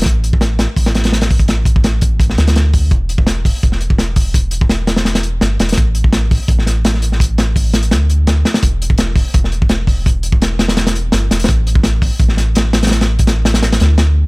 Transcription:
<<
  \new Staff \with { instrumentName = "Sub bass" } { \clef bass \time 4/4 \key a \dorian \tempo 4 = 168 a,,4. r8 a,,2~ | a,,2~ a,,8 d,4. | e,,4. r8 e,,2~ | e,,2. g,,8 e,,8 |
a,,4. r8 a,,2~ | a,,2 d,4. r8 | e,,4. r8 e,,2~ | e,,2. g,,8 e,,8 |
a,,4. r8 a,,2~ | a,,2~ a,,8 d,4. | }
  \new DrumStaff \with { instrumentName = "Drums" } \drummode { \time 4/4 <hh bd>8 hh16 bd16 <hh sn>8 <hh sn>8 <hho bd>16 <hh sn>16 <hh sn>16 <hh sn>16 <hh sn>16 <hh sn>16 <hho bd>16 <hh bd>16 | <hh sn>8 <hh bd>16 bd16 <hh sn>8 <hh bd>8 <hh bd>16 sn16 <hh sn>16 <hh sn>16 <hh sn>8 <hho bd>8 | <hh bd>8 hh16 bd16 <hh sn>8 <hho bd>8 <hh bd>16 sn16 hh16 bd16 <hh sn>8 <hho bd>8 | <hh bd>8 hh16 bd16 <hh sn>8 <hh sn>16 <hh sn>16 <hh sn>16 <hh sn>16 hh8 <hh sn>8 <hh sn>16 hh32 <hh sn>32 |
<hh bd>8 hh16 bd16 <hh sn>8 <hho bd>8 <hh bd>16 sn16 <hh sn>8 <hh sn>16 sn16 hh16 sn16 | <hh bd>8 <hh sn>8 <hho bd>8 <hh sn>16 hh16 <hh sn>8 hh8 <hh sn>8 <hh sn>16 <hh sn>16 | <hh bd>8 hh16 bd16 <hh sn>8 <hho bd>8 <hh bd>16 sn16 hh16 bd16 <hh sn>8 <hho bd>8 | <hh bd>8 hh16 bd16 <hh sn>8 <hh sn>16 <hh sn>16 <hh sn>16 <hh sn>16 hh8 <hh sn>8 <hh sn>16 hh32 <hh sn>32 |
<hh bd>8 hh16 bd16 <hh sn>8 <hho bd>8 <hh bd>16 sn16 <hh sn>8 <hh sn>16 sn16 <hh sn>16 <hh sn>32 <hh sn>32 | <hh sn>16 <hh sn>8 <hh bd>16 <hh sn>8 <hh sn>16 <hh sn>16 <hh sn>16 <hh sn>16 <hh sn>8 <hh sn>4 | }
>>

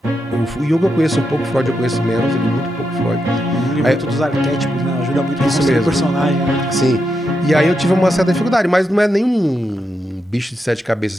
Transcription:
<<
  \new Staff \with { instrumentName = "Ambient pad" } { \time 4/4 \key bes \minor \tempo 4 = 112 <f des' f' f''>1~ | <f des' f' f''>1 | <f des' f' f''>1~ | <f des' f' f''>1 | }
  \new Staff \with { instrumentName = "Viola section" } { \time 4/4 \key bes \minor << { f'1~ | f'1 | f'1~ | f'1 | } \\ { des'8 des'8 r8 des'8 des'8 des'8 bes8 des'8 | des'8 des'8 r8 des'8 des'8 des'8 bes8 des'8 | des'8 des'8 r8 des'8 des'8 des'8 aes8 des'8 | des'8 des'8 r8 des'8 des'8 des'8 aes8 des'8 | } >> }
  \new Staff \with { instrumentName = "Synth arpeggio sound" } { \time 4/4 \key bes \minor bes8 f'8 r8 des'8 bes8 des'8 bes'8 bes'8 | bes8 f'8 r8 des'8 bes8 des'8 bes'8 bes'8 | des8 aes8 r8 f8 des8 f8 des'8 des'8 | des8 aes8 r8 f8 des8 f8 des'8 des'8 | }
  \new Staff \with { instrumentName = "Cello section" } { \clef bass \time 4/4 \key bes \minor bes,8 bes,8 r8 bes,8 bes,8 bes,8 bes,8 bes,8 | bes,8 bes,8 r8 bes,8 bes,8 bes,8 bes,8 bes,8 | des8 des8 r8 des8 des8 des8 des8 des8 | des8 des8 r8 des8 des8 des8 des8 des8 | }
>>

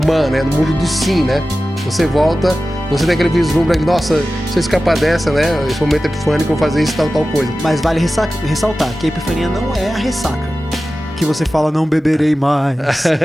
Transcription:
<<
  \new Staff \with { instrumentName = "String section" } { \time 4/4 \key g \mixolydian \tempo 4 = 62 << { <g' c'''>2 <a' b''>2 | <a' b''>1~ | <a' b''>1 | } \\ { e''2 g''2 | g''1 | f''1 | } >> }
  \new Staff \with { instrumentName = "Clean electric guitar" } { \time 4/4 \key g \mixolydian <g c' e' c''>2 <g d' a' b'>4. <d' a' b'>8 | <g d' a' b'>4. <d' a' b'>8 <g d' a' b'>4 <g d' a' b'>4 | <g d' a' b'>4. <d' a' b'>8 <g d' a' b'>4 <g d' a' b'>4 | }
  \new Staff \with { instrumentName = "Nylon-string guitar" } { \time 4/4 \key g \mixolydian e'2 r2 | r1 | r1 | }
  \new Staff \with { instrumentName = "Felt piano" } { \time 4/4 \key g \mixolydian <g c' e'>8 <g c' e'>8 <g c' e'>4 <a b g'>4 <a b g'>4 | r1 | r1 | }
  \new Staff \with { instrumentName = "Felt piano" } { \clef bass \time 4/4 \key g \mixolydian g,4. r8 <g, d>4. r8 | <g a b>4. r4 <g a b>8 r4 | r4. <g a b>4. r4 | }
  \new Staff \with { instrumentName = "Fretless electric bass" } { \clef bass \time 4/4 \key g \mixolydian g,,8. g,,8. g,8 g,,4 a,,8 f,,8 | g,,8. g,,4~ g,,16 g,,2 | g,,4. g,,4 d,4 r8 | }
  \new DrumStaff \with { instrumentName = "Drums" } \drummode { \time 4/4 <hh bd>8 hh8 <hh sn>8 hh16 sn16 hh8 hh8 <hh sn>8 hh16 bd16 | <cymc bd>8 hh16 hh16 <hh sn>8 hh16 sn16 <hh bd>8 hh8 <hh sn>8 hh16 hh16 | <hh bd>8 hh16 hh16 <hh sn>8 hh8 <hh bd>8 hh8 <hh sn>8 hh16 bd16 | }
>>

